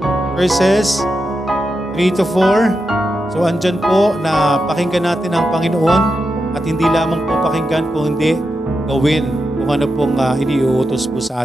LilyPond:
<<
  \new Staff \with { instrumentName = "Grand piano" } { \time 12/8 \key des \mixolydian \tempo 4. = 43 <des'' ges'' bes'' des'''>8 <ces'' f'' aes'' ces'''>8 <des'' ges'' bes'' des'''>8 <ees'' aes'' ces''' ees'''>4 <ges'' ces''' ees''' ges'''>8 <f'' bes'' des''' f'''>4 <ees'' aes'' ces''' ees'''>8 <des'' ges'' bes'' des'''>4 <ces'' f'' aes'' ces'''>8 | <e'' a'' cis''' e'''>4 <ees'' aes'' b'' ees'''>8 <cis'' ges'' a'' cis'''>1 r8 | }
  \new Staff \with { instrumentName = "Grand piano" } { \time 12/8 \key des \mixolydian des,16 aes16 des'16 aes16 f'16 aes16 des'16 aes16 f'16 aes16 bes16 aes16 aes,16 aes16 des'16 aes16 f'16 aes16 des'16 aes16 f'16 aes16 bes16 aes16 | cis,16 a16 b16 a16 e'16 a16 b16 a16 e'16 a16 b16 a16 cis,16 cis16 b16 a16 e'16 a16 b16 a16 e'16 a16 b16 a16 | }
>>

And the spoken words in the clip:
verses 3 to 4. So andyan po na pakinggan natin ang Panginoon at hindi lamang po pakinggan kung hindi gawin kung ano pong uh, iniuutos po sa